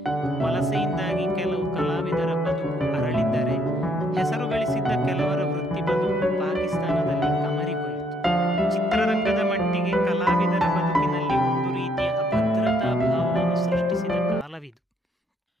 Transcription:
grand piano
0.06 D3 D4 F#5
0.23 C#3
0.40 B2 E5
0.58 C#3
0.75 D3 F#5
0.93 E3
1.09 F#3 D5
1.27 G3
1.44 F#3
1.62 E3
1.78 D3 A4
1.96 F#3
2.12 E3 B4
2.46 C#5
2.64 D3
2.81 C#3 D5
2.98 B2
3.14 A2 E5
3.32 B2
3.49 C#3
3.66 D3
3.83 E3
4.00 F#3
4.17 D3 D4 F#5
4.51 E5
4.68 C#3
4.85 B2 F#5
5.02 C#3
5.19 D3 D5
5.71 E3
5.87 F#3 B4
6.05 G3
6.22 F#3 D4 C#5
6.55 D5
6.73 E3
6.89 D3 E5
7.06 C#3
7.22 D3 F#5
8.24 F3 D4 F5
8.58 G3 E5
8.92 A3 F5
9.25 G3 D5
9.59 F3
9.93 G3 B4
10.27 F3 D4 B5
10.61 E3 A5
10.95 D3 B5
11.30 C3 G5
11.98 D5
12.32 A2 E4 E5
12.67 F5
12.83 B2
13.00 C3 E5
13.18 E3
13.36 F3 D5
13.72 C5
13.91 G3
14.10 F3 D5
14.28 A3

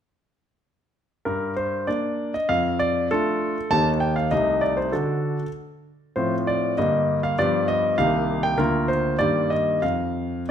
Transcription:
grand piano
1.25 G2 A#4
1.56 C5
1.87 A#3 D4 D5
2.34 D#5
2.49 F2 F5
2.79 D5
3.11 A3 D4 F4 A4
3.71 D#2 A#3 D#4 G4 A5
4.00 G5
4.16 F5
4.31 C2 A3 D#4 G4 D#5
4.61 D5
4.77 C5
4.92 D3 D4 F#4 A4
6.16 A2 F3 C4 F4 C5
6.47 D5
6.78 G2 D3 A#3 G4 D#5
7.23 F5
7.39 G2 F3 B3 G4 D5
7.68 D#5
7.98 C2 D#3 A#3 G4 F5
8.43 G5
8.58 D2 D3 A#3 F4 A#4
8.88 C5
9.19 G2 D#3 A#3 G4 D5
9.50 D#5
9.82 F2 F5

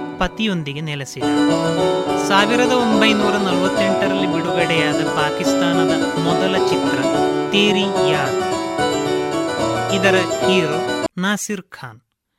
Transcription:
harpsichord
Already playing: B4
1.21 D3 D4 A4
1.36 D4 B4
1.48 E3 E4 C#5
1.64 D4 B4
1.77 F#3 C#4 A4
2.06 D3 G4 D5
2.38 E4 C#5
2.52 D4 B4
2.64 C#4 A4
2.79 B3 G4
2.91 C#3 A3 E4
3.08 B3 G4
3.20 B2 A3 F#4
3.36 B3 G4
3.49 C#3 C#4 A4
3.64 D4 B4
3.75 A2 E4 C#5
3.88 B2
4.04 C#3
4.17 D3
4.31 E3
4.47 F#3
4.58 D3 D4 A4
4.77 D4 B4
4.91 E4 C#5
5.06 D4 B4
5.18 C#4 A4
5.44 C#3 G4 E5
5.73 F#4 D5
5.88 E4 C#5
6.01 D4 B4
6.16 C#4 A4
6.26 D3 F#4
6.30 A3
6.54 B2 B3 G4
6.71 C#4 A4
6.83 C#3 D4 B4
7.02 E4 C#5
7.13 D3 F#4 D5
7.53 E3
7.68 F#3
7.82 G3
7.95 F#3 E4 C#5
8.12 F#4 D5
8.25 G4 E5
8.39 F#4 D5
8.51 E4 C#5
8.78 D3 B4 F#5
8.91 G4 E5
9.05 F#4 D5
9.31 E4 C#5
9.47 D4 B4
9.57 A#2 E4 C#5
9.75 F#4 D5
9.89 G4 E5
10.03 F#4 D5
10.16 E4 C#5
10.30 G4 E5
10.41 B2 B4 F#5
10.72 F#4 D5
10.88 D4 B4
11.02 C#5

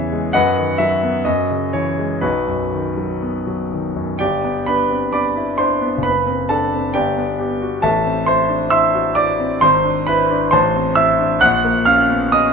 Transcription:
grand piano
Already playing: E2 C#3 E3 G#4 C#5 E5
0.12 G#3
0.33 F#2 B4 D#5 F#5
0.58 D#3
0.78 F#3 E5
1.03 B3
1.25 F#2 D#5
1.51 C#3
1.73 E3 C#5
1.98 G#3
2.21 B1 D#4 F#4 B4
2.47 F#2
2.73 D#3
2.97 F#3
3.22 B3
3.47 F#3
3.72 D#3
3.96 F#2
4.19 G1 G4 D5 G5
4.44 B3
4.67 D4 B4 B5
4.90 C4
5.13 D4 D5 B5 D6
5.36 E4
5.58 D4 C5 C6
5.82 B3
5.98 F#1
6.03 B4 B5
6.27 C4
6.49 D4 A4 A5
6.73 C4
6.94 G1 G4 D5 G5
7.17 B3
7.39 G4
7.62 F#4
7.82 A1 A4 E5 A5
8.05 C4
8.26 E4 C5 C6
8.49 D4
8.70 E4 E5 C6 E6
8.94 F#4
9.15 E4 D5 D6
9.40 C4
9.61 G#1 C5 C6
9.84 D4
10.07 E4 B4 B5
10.31 D4
10.51 A1 C5 A5 C6
10.76 C4
10.95 E4 E5 E6
11.19 D4
11.41 A#1 F#5 F#6
11.65 A#3
11.85 C#4 F5 F6
12.10 B3
12.32 C#4 D#5 D#6

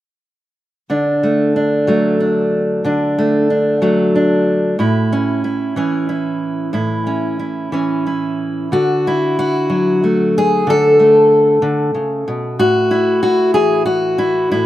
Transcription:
steel-string acoustic guitar
0.90 D3 D4
1.23 A3
1.56 D4
1.87 F#3 A3
2.20 D4
2.84 D3 D4
3.18 A3
3.50 D4
3.82 F#3 A3
4.15 D4
4.79 A2 E4
5.12 C#4
5.44 E4
5.76 E3 C#4
6.09 E4
6.73 A2 E4
7.07 C#4
7.39 E4
7.72 E3 C#4
8.07 E4
8.72 D3 F#4
9.07 E4
9.39 F#4
9.70 F#3
10.04 A3
10.38 G#4
10.67 D3 A4
10.99 A3
11.62 D3
11.95 C#3
12.28 B2
12.59 A2 F#4
12.91 E4
13.23 F#4
13.54 E3 G#4
13.86 F#4
14.18 E4
14.51 A2 E4

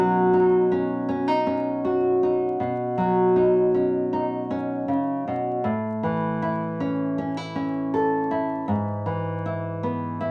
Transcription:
nylon-string guitar
Already playing: B2 F#3 C#4 D#4 F#4
0.33 D#4
0.71 C#4
1.09 C#4
1.28 D#4
1.47 C#4
1.85 F#4
2.23 D#4
2.60 B2
2.98 F#3
3.36 D#4
3.74 C#4
4.13 D#4
4.50 C#4
4.88 C#3
5.28 B2
5.64 A2
6.03 E3
6.42 E4
6.80 C#4
7.18 C#4
7.37 E4
7.56 C#4
7.94 A4
8.31 E4
8.68 G#2
9.06 E3
9.46 E4
9.83 B3
10.21 E4

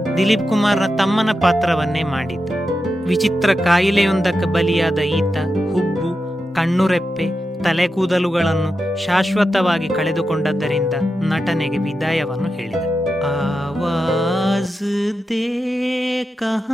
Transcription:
nylon-string guitar
Already playing: C3
0.05 E3 C4 F4 D5
0.39 C4
0.71 E3 C4 G4 E5
1.06 E3
1.41 F2 A4 F5
1.79 C3
2.15 A3 C4
2.50 A3 F4 D5
2.68 D4 B4
2.84 A3 C4 A4
3.22 C3
3.58 F2 F4 C5
3.95 A3 D4 F4 D5
4.32 F#2 C4 A4
4.72 A3 D4
5.12 G2 D4 B4
5.34 C4 A4
5.55 G3 B3 D4 G4
5.77 C4 A4
5.95 C3 E4 B4
6.39 C4
6.79 G3 E4 C5
7.19 G3
7.60 G3 E4
8.00 C4
8.40 G2 B4 E5
8.78 G4 B4 D5
9.16 G3
9.54 B3
9.90 D3 A4 C5
10.28 G3
10.62 B2 G4 B4
11.00 G3
11.37 B3 D4 G4
11.74 G3
12.07 B3
12.39 G3
12.73 E2 B4 E5
13.06 G4 B4 D5
13.40 G3
13.75 B3
14.08 B2 A4 C5
14.43 G3

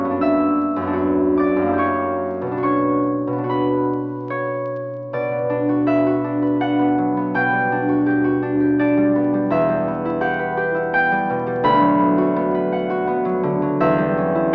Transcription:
harp
Already playing: F#2 A#3 C#4 F#4 C#5 F#5 A#5 C#6 F#6 A#6
0.00 G2
0.05 B3
0.10 D4
0.21 E5 E6
0.76 F#2
0.82 B3
0.87 D4
0.93 F#4
1.38 D5 D6
1.56 F#2
1.61 A#3
1.67 E4
1.73 G4
1.78 C#5 C#6
2.42 B2
2.47 B3
2.52 D4
2.57 F#4
2.63 C#5 C#6
3.27 B2
3.32 B3
3.38 D4
3.44 F#4
3.49 B4 B5
4.30 C#5
5.13 B2 D5
5.32 B3
5.50 D4
5.69 F#4
5.87 B4 E5
6.07 F#4
6.24 D4
6.42 B4
6.61 D4 F#5
6.79 B3
6.98 F#3
7.17 B3
7.34 B2 G5
7.53 G3
7.72 D4
7.89 F#4
8.06 G4
8.24 F#4
8.42 D4
8.60 G4
8.79 D4 D5
8.97 G3
9.16 B3
9.34 G3
9.50 E2 E5
9.69 G3
9.88 B3
10.05 E4
10.21 G4 F#5
10.39 B4
10.57 G4
10.75 E4
10.93 B3 G5
11.12 G3
11.30 B2
11.47 G3
11.64 D2 B5
11.80 F#3
11.99 B3
12.18 F#4
12.36 B3
12.55 B4
12.72 F#5
12.90 F#4
13.07 B3
13.25 F#3
13.43 D3
13.62 F#3
13.80 E2 E5
13.98 G3
14.17 C#4
14.35 E4

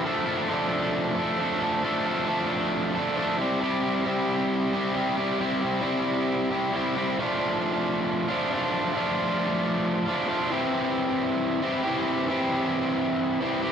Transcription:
distorted electric guitar
0.04 F3 A3 D4 A4
0.26 A3 D4 A4
0.48 F3 A3 D4 A4
1.16 A3 D4 A4
1.38 F3 A3 D4 A4
1.60 A3 D4 A4
1.83 F3 A3 D4 A4
2.05 A3 D4 A4
2.26 F3 A3 D4 A4
2.95 A3 D4 A4
3.16 F3 A3 D4 A4
3.38 G3 C4 E4 G4
3.60 G3 C4 E4 G4
3.82 C4 E4 G4
4.04 G3 C4 E4 G4
4.73 C4 E4 G4
4.93 G3 C4 E4 G4
5.17 C4 E4 G4
5.39 G3 C4 E4 G4
5.61 C4 E4 G4
5.81 G3 C4 E4 G4
6.50 C4 E4 G4
6.73 G3 C4 E4 G4
6.95 C4 E4 G4
7.18 F3 A3 D4 F4
8.28 F3 A3 D4 F4
8.51 F3 A3 D4 F4
8.94 F3 A3 D4 F4
10.06 F3 A3 D4 F4
10.26 F3 A3 D4 F4
10.50 E3 C4 E4 G4
11.62 E3 C4 E4 G4
11.83 E3 C4 E4 G4
12.28 E3 C4 E4 G4
13.40 E3 C4 E4 G4
13.62 E3 C4 E4 G4

